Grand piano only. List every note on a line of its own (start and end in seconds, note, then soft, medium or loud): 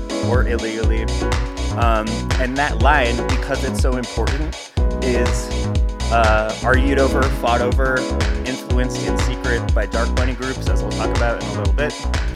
0.09 0.81 G#3 medium
0.09 0.81 B3 medium
0.09 0.81 C#4 medium
0.09 0.81 E4 medium
0.09 0.81 C#5 medium
0.83 1.18 C#4 medium
0.83 1.18 F#4 medium
0.83 1.19 B4 medium
1.20 2.77 C#4 medium
1.20 2.78 F#4 medium
1.20 2.78 B4 loud
2.80 3.15 C#4 medium
2.80 3.15 F#4 medium
2.80 3.15 B4 loud
3.17 4.51 C#4 medium
3.17 4.51 F#4 medium
3.17 4.52 B4 loud
4.77 5.12 G#3 medium
4.77 5.12 B3 medium
4.77 5.12 D#4 medium
4.77 5.12 F#4 medium
4.77 5.12 B4 medium
5.14 6.70 G#3 medium
5.14 6.71 B3 medium
5.14 6.71 D#4 medium
5.14 6.71 F#4 medium
5.14 6.71 B4 loud
6.73 7.08 G#3 medium
6.73 7.08 B3 medium
6.73 7.08 C#4 medium
6.73 7.08 E4 medium
6.73 7.09 B4 loud
7.10 7.94 G#3 medium
7.10 7.94 B3 medium
7.10 7.94 C#4 medium
7.10 7.95 E4 medium
7.10 7.95 B4 loud
7.96 8.67 G#3 medium
7.96 8.67 B3 medium
7.96 8.68 C#4 medium
7.96 8.68 E4 medium
7.96 8.68 C#5 medium
8.69 9.05 C#4 medium
8.69 9.05 F#4 medium
8.69 9.05 B4 medium
9.06 10.64 C#4 medium
9.06 10.64 F#4 medium
9.06 10.65 B4 loud
10.66 11.01 C#4 medium
10.66 11.02 F#4 medium
10.66 11.02 B4 loud
11.04 12.34 C#4 medium
11.04 12.34 F#4 medium
11.04 12.34 B4 loud